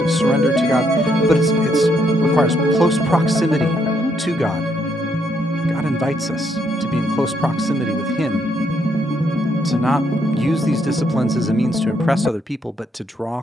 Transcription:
Already playing: synth texture C#4 C#5, soft synth lead B4
0.05 ambient pad D3 E3 F3, acid bass E3
0.21 acid bass A3
0.30 acid bass A3
0.46 acid bass C#4, soft synth lead C#5
0.55 acid bass B3, soft synth lead E5
0.71 acid bass B3
0.81 acid bass C#4
0.97 acid bass A3, soft synth lead D5
1.06 acid bass A3, soft synth lead A4
1.22 acid bass A3
1.32 acid bass E3
1.48 acid bass A3
1.57 acid bass A3
1.73 acid bass D4
1.83 acid bass E3
1.98 acid bass A3
2.08 acid bass A3
2.24 acid bass C#4
2.34 acid bass B3
2.49 acid bass B3
2.59 acid bass C#4
2.75 acid bass A3
2.84 acid bass A3
3.00 acid bass A3
3.10 acid bass E3
3.26 acid bass A3
3.35 acid bass A3
3.51 acid bass D4
3.61 acid bass E3
3.76 acid bass A3
3.86 acid bass A3
4.02 acid bass C#4
4.11 ambient pad A2 E3 C#4, acid bass A3, synth texture C#4 C#5
4.27 acid bass C#4
4.37 acid bass B3
4.53 acid bass B3
4.62 acid bass C#4
4.78 acid bass A3
4.88 acid bass A3
5.04 acid bass A3
5.13 acid bass E3
5.29 acid bass A3
5.39 acid bass A3
5.54 acid bass C#4
5.64 acid bass E3
5.80 acid bass A3
5.89 acid bass A3
6.05 acid bass C#4
6.15 ambient pad F#3, acid bass B3
6.31 acid bass B3
6.40 acid bass C#4
6.56 acid bass A3
6.66 acid bass A3
6.82 acid bass A3
6.91 acid bass E3
7.07 acid bass A3
7.17 acid bass A3
7.32 acid bass C#4
7.42 acid bass E3
7.58 acid bass A3
7.67 acid bass A3
7.83 acid bass C#4
7.93 acid bass B3
8.09 acid bass B3
8.18 ambient pad D3 E3 F3, acid bass C#4
8.34 acid bass A3
8.44 acid bass A3
8.59 acid bass A3
8.69 acid bass E3
8.85 acid bass A3
8.95 acid bass A3
9.10 acid bass D4
9.20 acid bass E3
9.36 acid bass A3
9.45 acid bass A3
9.61 acid bass C#4
9.71 acid bass B3
9.87 acid bass B3
9.96 acid bass C#4
10.12 acid bass A3
10.22 acid bass A3
10.37 acid bass A3
10.47 acid bass E3
10.63 acid bass A3
10.73 acid bass A3
10.88 acid bass D4
10.98 acid bass E3
11.14 acid bass A3
11.23 acid bass A3
11.39 acid bass C#4
11.49 acid bass A3
11.65 acid bass A3
11.74 acid bass A3
11.90 acid bass A3
12.00 acid bass E3
12.15 acid bass A3
12.25 ambient pad A2 E3 C#4, acid bass A3, soft synth lead B4

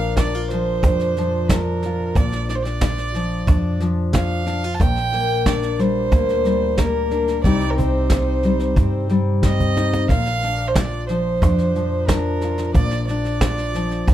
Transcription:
Already playing: upright bass A#1, steel-string acoustic guitar A#2 F3 D4 F4 A#4, fiddle F5
0.17 steel-string acoustic guitar D4, fiddle D5, kick, snare, cajon slap
0.35 steel-string acoustic guitar F4
0.50 steel-string acoustic guitar F3, fiddle C5, snare
0.83 upright bass F2, steel-string acoustic guitar D4, kick, cajon bass, snare, cajon slap
0.99 snare
1.17 steel-string acoustic guitar F3, snare
1.49 steel-string acoustic guitar D4, fiddle A#4, kick, snare, cajon slap
1.82 steel-string acoustic guitar F4, snare
2.00 cajon slap
2.15 upright bass A#1, steel-string acoustic guitar A#2, fiddle D5, kick, cajon bass, snare, cajon slap
2.32 snare, cajon slap
2.49 steel-string acoustic guitar D4, fiddle D5, snare
2.55 fiddle C5
2.63 fiddle D5, snare
2.81 steel-string acoustic guitar F4, kick, snare, cajon slap
2.98 snare
3.14 steel-string acoustic guitar F3, snare
3.47 upright bass F2, steel-string acoustic guitar D4, kick, cajon bass, snare, cajon slap
3.80 steel-string acoustic guitar F3, snare
4.13 steel-string acoustic guitar D4, fiddle F5, kick, snare, cajon slap
4.46 steel-string acoustic guitar D4, snare
4.64 steel-string acoustic guitar F4
4.74 fiddle A5
4.79 upright bass A#1, steel-string acoustic guitar A#2, fiddle G5, kick, cajon bass, snare, cajon slap
4.96 snare, cajon slap
5.12 steel-string acoustic guitar A#3, snare
5.46 steel-string acoustic guitar D4, fiddle D5, kick, cajon slap, snare
5.62 snare
5.79 steel-string acoustic guitar G3, fiddle C5, snare
6.11 upright bass D2, steel-string acoustic guitar A#3, kick, cajon bass, snare, cajon slap
6.29 snare
6.45 steel-string acoustic guitar G3, snare
6.78 steel-string acoustic guitar A#3, fiddle A#4, kick, snare, cajon slap
7.11 steel-string acoustic guitar D4, snare
7.28 snare, cajon slap
7.43 upright bass C2, steel-string acoustic guitar C3 G3 C4 D#4 G4, fiddle D5, kick, cajon bass, snare, cajon slap
7.61 snare, cajon slap
7.70 fiddle A#4
7.77 steel-string acoustic guitar C4, fiddle C5, cajon bass, snare
8.10 steel-string acoustic guitar D#4, kick, snare, cajon slap
8.43 steel-string acoustic guitar G3, snare, cajon slap
8.59 snare, cajon slap
8.76 upright bass G2, steel-string acoustic guitar C4, kick, cajon bass, snare, cajon slap
8.94 cajon slap
9.09 steel-string acoustic guitar G3, snare
9.43 steel-string acoustic guitar C4, fiddle D#5, kick, cajon bass, snare
9.60 cajon bass
9.76 steel-string acoustic guitar D#4, snare, cajon slap
9.93 cajon slap
10.09 upright bass A#1, steel-string acoustic guitar A#2, fiddle F5, kick, cajon bass, snare, cajon slap
10.26 snare, cajon slap
10.42 steel-string acoustic guitar D4, snare
10.68 fiddle C5
10.75 steel-string acoustic guitar F4, fiddle D5, kick, snare, cajon slap
11.07 steel-string acoustic guitar F3, fiddle C5, snare
11.42 upright bass F2, steel-string acoustic guitar D4, kick, cajon bass, snare, cajon slap
11.59 snare
11.75 steel-string acoustic guitar F3, snare
12.07 fiddle A#4, kick, snare, cajon slap
12.11 steel-string acoustic guitar D4
12.41 steel-string acoustic guitar F4, snare
12.58 snare, cajon slap
12.74 upright bass A#1, steel-string acoustic guitar A#2, fiddle D5, kick, cajon bass, snare, cajon slap
12.91 snare, cajon slap
13.08 steel-string acoustic guitar D4, fiddle D5, snare
13.25 snare
13.41 steel-string acoustic guitar F4, kick, cajon slap, snare
13.58 snare
13.74 steel-string acoustic guitar F3, snare
13.91 snare
14.07 upright bass F2, steel-string acoustic guitar D4, kick, cajon bass, snare, cajon slap

